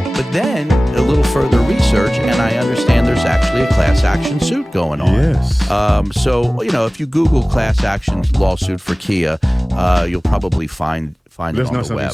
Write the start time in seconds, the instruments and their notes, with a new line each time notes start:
Already playing: grand piano F#3 C#4 E4 A4, string section F#3 E4 A4, alto saxophone E5
0.05 clean electric guitar C#4, closed hi-hat
0.15 snare, clap, closed hi-hat, tambourine
0.32 snare, closed hi-hat
0.43 clean electric guitar A3, closed hi-hat, tambourine
0.60 closed hi-hat
0.70 slap bass B1, grand piano F#3 B3 D#4 A4, string section A3 B3 D#4, clean electric guitar B3, kick, closed hi-hat
0.87 muted clean electric guitar stroke, closed hi-hat
0.97 slap bass B1, clean electric guitar A3, alto saxophone A4, closed hi-hat, tambourine
1.14 kick, closed hi-hat
1.24 muted clean electric guitar stroke, snare, clap, closed hi-hat, tambourine
1.41 muted slap bass stroke, closed hi-hat
1.52 slap bass D#2, clean electric guitar B3, alto saxophone C#5, kick, open hi-hat, tambourine
1.69 clean electric guitar F#3, closed hi-hat
1.79 slap bass B1, kick, closed hi-hat, tambourine
1.96 clean electric guitar A3, closed hi-hat
2.06 slap bass B2, muted clean electric guitar stroke, closed hi-hat, tambourine
2.23 clean electric guitar B3, closed hi-hat
2.33 clean electric guitar B3, snare, clap, closed hi-hat, tambourine
2.50 muted clean electric guitar stroke, snare, closed hi-hat
2.61 grand piano F#3 B3 D#4 A4, alto saxophone B4, closed hi-hat, tambourine
2.78 clean electric guitar D4, closed hi-hat
2.88 slap bass E2, grand piano E3 B3 D4 G4, string section E3 D4 G4, clean electric guitar E4, alto saxophone E5, kick, closed hi-hat
3.05 muted clean electric guitar stroke, closed hi-hat
3.15 slap bass E2, clean electric guitar D4, closed hi-hat, tambourine
3.32 kick, closed hi-hat
3.43 snare, clap, closed hi-hat, tambourine
3.60 clean electric guitar B3, muted slap bass stroke, closed hi-hat
3.70 slap bass G2, muted clean electric guitar stroke, kick, open hi-hat, tambourine
3.87 clean electric guitar D4, kick, closed hi-hat
3.98 muted clean electric guitar stroke, kick, closed hi-hat, tambourine
4.14 slap bass E3, closed hi-hat
4.25 clean electric guitar D4, closed hi-hat, tambourine
4.41 slap bass E3, clean electric guitar B3, closed hi-hat
5.07 slap bass B1, kick, closed hi-hat
5.23 closed hi-hat
5.34 slap bass B1, closed hi-hat
5.51 kick, closed hi-hat
5.61 snare, clap, closed hi-hat
5.78 muted slap bass stroke, closed hi-hat
5.88 slap bass D#2, kick, closed hi-hat
6.05 closed hi-hat
6.16 slap bass B1, kick, closed hi-hat
6.32 closed hi-hat
6.43 slap bass B2, closed hi-hat
6.60 closed hi-hat
6.69 snare, clap, closed hi-hat
6.87 snare, closed hi-hat
6.98 closed hi-hat
7.15 closed hi-hat
7.25 slap bass F#1, kick, closed hi-hat
7.42 closed hi-hat
7.52 slap bass F#1, closed hi-hat
7.69 kick, closed hi-hat
7.79 snare, clap, closed hi-hat
7.96 muted slap bass stroke, closed hi-hat
8.07 slap bass A1, closed hi-hat
8.23 kick, closed hi-hat
8.34 slap bass F#1, kick, closed hi-hat
8.51 closed hi-hat
8.61 slap bass F#2, closed hi-hat
8.78 closed hi-hat
8.88 snare, clap, closed hi-hat
9.05 snare, closed hi-hat
9.16 closed hi-hat
9.33 closed hi-hat
9.43 slap bass B1, kick, closed hi-hat
9.59 closed hi-hat
9.70 slap bass B1, closed hi-hat
9.87 kick, closed hi-hat
9.96 snare, clap, closed hi-hat
10.14 muted slap bass stroke, closed hi-hat
10.25 slap bass D#2, kick, closed hi-hat
10.41 closed hi-hat
10.52 slap bass B1, kick, closed hi-hat